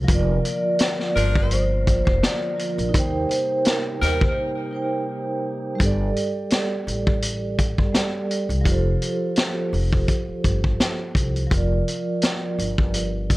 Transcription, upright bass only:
0.09 F1
1.16 G1
2.07 F1
2.78 A#1
2.94 D#2
4.02 D#2
5.80 G1
6.87 A1
7.78 G1
8.49 C2
8.66 F1
9.73 F1
10.28 muted upright bass stroke
10.44 G1
11.15 C2
11.51 F1
12.59 G1

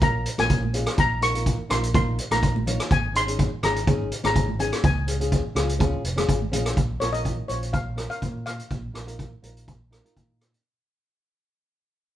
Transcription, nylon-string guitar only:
0.01 C#4 F4 A#4
0.38 C#4 F4 A#4
0.73 C#4 F4 G#4
1.21 D#4 F4 A#4
1.34 D#4 F4 A#4
1.69 D#4 F4 A#4
1.94 D#4 F4 A#4
2.31 D#4 F4 A#4
2.66 D#4 F4 C#5
3.14 C#4 D#4 G#4
3.26 C#4 D#4 G#4
3.62 C#4 D#4 G#4
3.87 C#4 D#4 G#4
4.23 C#4 D#4 G#4
4.59 C#4 D#4 G#4
5.07 C#4 F4 G#4
5.20 C#4 F4 G#4
5.55 C#4 F4 G#4
5.79 C#4 F4 G#4
6.16 C#4 F4 G#4
6.52 C#4 F4 G#4
7.00 C#4 F4 A#4
7.12 C#4 F4 A#4
7.48 C#4 F4 C5
7.96 C#4 F4 A#4
8.09 C#4 F4 A#4
8.93 D#4 F4 A#4
9.06 D#4 F4 A#4
9.42 D#4 F4 A#4
9.90 D#4 F4 A#4
10.04 D#4 F4 A#4

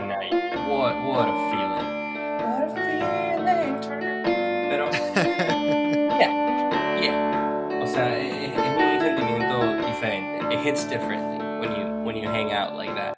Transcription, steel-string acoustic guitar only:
Already playing: G2 F4
0.32 F4
0.52 G2
0.56 D4
1.14 F#2
1.18 D4
1.51 E2
1.77 D2 D4
2.15 A3
2.39 D2
2.76 F#4
3.01 D2
3.39 A3
3.62 D2
4.01 F#4
4.24 G2 F4
4.63 D4
4.86 G2
5.25 F4
5.47 G2 D4
6.09 G2 D4
6.47 B3
6.71 D2 D3 F#3 A3 D4
7.08 A3
7.32 D2
7.70 F#4
7.94 D2
8.30 A3
8.55 D2 A4
8.79 F#4
9.00 E4
9.17 D2
9.21 A4
9.40 F#4
9.61 E4
9.78 D2
9.82 D4
10.40 D2
10.78 A3
11.02 D2
11.39 A3
11.63 D2
12.25 D2
12.63 D4
12.87 D2

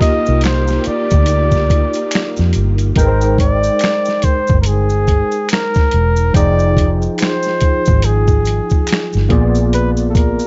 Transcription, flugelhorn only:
0.02 D#5
0.45 C5
0.87 D5
2.97 A#4
3.40 D5
4.24 C5
4.61 A#4
4.67 G#4
5.52 A#4
6.36 D5
7.21 C5
8.05 G#4
9.75 B4
10.10 A4
10.16 A#4

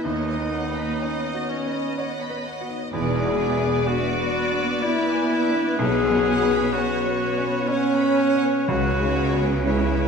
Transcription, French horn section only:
0.04 D#4
1.50 C#4
2.93 G#4
3.87 F#4
4.84 E4
5.79 G#4
6.74 F#4
7.68 C#4
8.69 F#4
9.65 E4

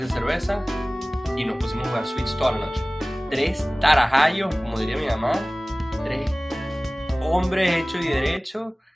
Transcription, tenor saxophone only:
0.11 E4
0.36 F4
0.46 F#4
1.28 G4
1.61 A4
2.44 A4
3.02 F#4
3.29 C#4
3.35 D4
4.79 F#4
5.05 D#4
5.15 E4
5.98 D4
6.31 C#4
7.13 C4
7.71 E4
8.06 G4

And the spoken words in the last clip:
de cerveza y nos pusimos a jugar Switch toda la noche. Tres tarajayos, como diría mi mamá, tres hombres hechos y derechos,